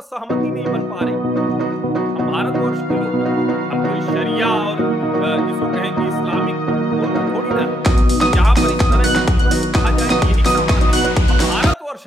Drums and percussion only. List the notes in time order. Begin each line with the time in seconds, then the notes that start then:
7.86 kick, snare, closed hi-hat
7.98 closed hi-hat
8.09 open hi-hat
8.21 snare, closed hi-hat
8.33 kick, closed hi-hat
8.45 closed hi-hat
8.57 snare, open hi-hat
8.68 closed hi-hat
8.80 kick, snare, closed hi-hat
8.92 closed hi-hat
9.04 open hi-hat
9.16 snare, closed hi-hat
9.28 kick, closed hi-hat
9.39 closed hi-hat
9.51 open hi-hat
9.63 closed hi-hat
9.75 kick, snare, closed hi-hat
9.87 closed hi-hat
9.98 open hi-hat
10.10 snare, closed hi-hat
10.22 kick, closed hi-hat
10.34 closed hi-hat
10.46 snare, open hi-hat
10.57 closed hi-hat
10.69 kick, snare, closed hi-hat
10.81 closed hi-hat
10.93 open hi-hat
11.05 closed hi-hat
11.16 kick, closed hi-hat
11.28 closed hi-hat
11.40 snare, open hi-hat
11.52 closed hi-hat
11.64 kick, snare, closed hi-hat